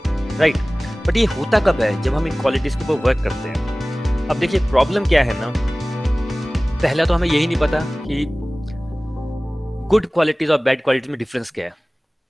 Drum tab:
HH |xxooxxoxxxoxxxox|xxoxxxoxxooxxxox|xxooxxoxxxoxxxox|xxoxxxoxxooxxxox|
SD |----o-------o---|----o-------o---|----o-------o---|----o-------o---|
BD |o---o---o---o---|o---o---o---o---|o---o---o---o---|o---o---o---o---|

HH |----------------|
SD |----------------|
BD |----------------|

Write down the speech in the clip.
राइट बट ये होता कब है जब हम इन क्वालिटीज के ऊपर वर्क करते हैं? अब देखिए प्रॉब्लम क्या है ना? पहला तो हमें यही नहीं पता कि गुड क्वालिटीज और बैड क्वालिटीज में डिफरेंस क्या है।